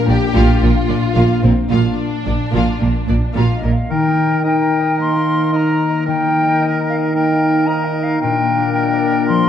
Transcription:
Already playing: A#2 D4 F4 A#4
0.07 A#1 A#2 A#3 D4 G4 D5
0.34 A#1 A#2 A#3 F4 F5
0.61 A#1 A#2 A#3 F4 A#4
0.88 A#1 A#2 A#3 D4 D5
1.15 A#1 A#2 A#3 F4 F5
1.43 A#1 A#2 A#3 C4 A#4
1.70 A#1 A#2 A#3 D4 F4 F5
2.25 A#1 A#2 A#3 D4 D5
2.53 A#1 A#2 A#3 F4 F5
2.80 A#1 A#2 A#3 A#4
3.08 A#1 A#2 A#3 D4 D5
3.35 A#1 A#2 A#3 F4 F5 A#5
3.56 D#5
3.63 A#1 A#2 A#3 A#4
3.73 F5
3.90 D#3 D#4 A#4 G5
4.08 D#4
4.27 A#4
4.43 D#4 A#4 D#5 G5
4.62 A#5
4.80 D#5
4.99 A#3 C6
5.16 D#4
5.35 A#4
5.52 D#4 A#4 D#5 A#5
5.72 A#5
5.90 D#5
6.06 D#3 D#4 A#4 G5
6.26 D#4
6.43 A#4
6.61 D#5
6.81 A#5
6.90 F5
6.97 D#5
7.14 A#3 D#4 A#4 G5
7.32 D#4
7.50 A#4
7.67 D#4 A#4 D#5 A#5
7.85 D#5 A#5
8.03 D#5 F5
8.20 A#2 D4 A#4 G5
8.39 A#3
8.57 D4
8.73 A#4 G5
8.93 D5
9.11 A#4
9.28 F3 C6

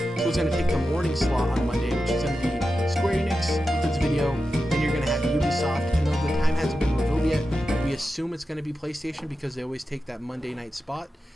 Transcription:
Already playing: A#2 F3 F4 C5 F5
0.00 high conga, maracas
0.16 F3 A#3 C4 F4 A#4 D5 F5, high conga, claves
0.33 D#2 D3 A#3 C4 F4, cowbell, high conga, short guiro, maracas
0.51 F3 F4 A4 C5 F5, cowbell, high conga, short guiro, maracas
0.69 D#3 G3 D#4 F4 G4 A#4, cowbell, high conga, long guiro, claves, maracas
0.86 A#3 A#4 D#5, high conga
1.03 D#3 G3 D#4 F4, cowbell, high conga, short guiro, maracas
1.21 A#1 F3 G3 D#4 F4 F5, cowbell, high bongo, high conga, short guiro, claves, maracas
1.38 muted nylon-string guitar stroke, cowbell, high bongo, low conga, long guiro, maracas
1.55 G3 A#3 D#4 F4 A#4 D#5, low bongo, low conga
1.72 A#1 D#3 G3 D#4 F4 G4 A#4, cowbell, low conga, short guiro, claves, maracas
1.90 F3 F4 A4 C5 F5, low bongo, low conga, short guiro, maracas
2.08 D3 F3 A#3 C4 F4 A#4 D5 F5, cowbell, high conga, long guiro, maracas
2.25 A#3 A#4 C5 D5 F5, high conga
2.42 D3 A#3 C4 F4, cowbell, high conga, short guiro, claves, maracas
2.59 F2 F3 A#3 C4 F4 D5 F5 G5, cowbell, short guiro, maracas
2.78 muted nylon-string guitar stroke, cowbell, high conga, long guiro, maracas
2.96 A#3 C4 F4 A#4 C5 D5 F5, high conga, claves, maracas
3.13 D#2 D3 A#3 C4 F4, cowbell, high conga, short guiro, maracas
3.30 F3 F4 D#5 F5 G5, cowbell, high conga, short guiro, maracas
3.47 D#3 G3 D#4 F4, cowbell, high conga, long guiro, claves, maracas
3.66 A#3 A#4 D#5 F5, high conga
3.82 D#3 G3 D#4 F4, cowbell, high conga, short guiro, maracas
4.00 A#1 G3 A#3 D#4 F4 G4 A#4 D#5, cowbell, low conga, short guiro, claves, maracas
4.18 F3 F4 F5, muted nylon-string guitar stroke, cowbell, high conga, low conga, long guiro, maracas
4.34 G3 A#3 D#4 F4 A#4 D#5, high conga
4.52 A#1 D#3 G3 D#4 F4 G4 A#4, cowbell, high conga, short guiro, claves, maracas
4.70 F3 F4 C5 F5, high conga, short guiro, maracas
4.87 D3 F3 A#3 C4 F4 F5, cowbell, high conga, long guiro, maracas
5.06 A#3 A#4 C5 D5, high conga, maracas
5.22 D3 A#3 C4 F4, cowbell, high conga, short guiro, claves, maracas
5.40 F2 F3 A#3 C4 F4 D5 F5, cowbell, high conga, short guiro, maracas
5.56 D5 F5, muted nylon-string guitar stroke, cowbell, high conga, long guiro, maracas
5.75 A#3 C4 F4 A#4 C5, high conga, claves
5.93 D#2 D3 A#3 C4 F4, cowbell, high conga, short guiro, maracas
6.04 C5 A5
6.11 F3 F4 F5 G5 A#5, cowbell, high conga, short guiro, maracas
6.28 D#3 G3 D#4 F4, cowbell, high conga, long guiro, claves, maracas
6.46 A#3 A#4 D#5, high conga
6.63 D#3 G3 D#4 F4, cowbell, high bongo, high conga, short guiro, maracas
6.81 A#1 G3 A#3 D#4 F4 A#4 D#5, cowbell, high bongo, low conga, short guiro, claves, maracas
6.98 F3 F4 F5, muted nylon-string guitar stroke, cowbell, low bongo, high conga, low conga, long guiro, maracas
7.16 G3 A#3 D#4 F4 A#4 D#5, low bongo, high conga
7.33 A#1 D#3 G3 D#4 F4, cowbell, high conga, short guiro, claves, maracas
7.51 F3 F4 F5, low bongo, high conga, short guiro, maracas
7.68 A#1 A#2 D3 A#3 C4 F4 A#4 C5 D5 F5, low bongo, low conga, long guiro, claves, maracas

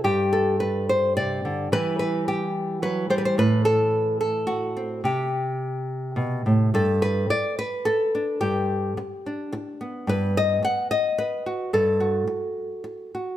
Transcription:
0.04 G2 G4
0.33 A4
0.60 B4
0.89 C5
1.17 C3 D5
1.45 D3
1.72 E3 G3 E4 B4
1.99 B4
2.28 G4
2.82 F#3 B4
3.10 G3 C5
3.18 B4
3.25 C5
3.38 A2 B4
3.65 A4
4.21 A4
4.47 F#4
4.77 C4
5.04 C3 G4
6.16 B2
6.46 A2
6.74 G2 A4
7.02 B4
7.30 D5, muted nylon-string guitar stroke
7.59 B4
7.85 A4, muted nylon-string guitar stroke
8.15 D4
8.41 G2 G4
8.97 muted nylon-string guitar stroke
9.26 D4
9.52 muted nylon-string guitar stroke
9.81 B3
10.07 G2 B4
10.37 D#5
10.63 F#5, muted nylon-string guitar stroke
10.91 D#5
11.18 B4, muted nylon-string guitar stroke
11.46 F#4
11.73 G2 A4
12.00 F#4
12.27 muted nylon-string guitar stroke
12.84 muted nylon-string guitar stroke
13.15 F#4

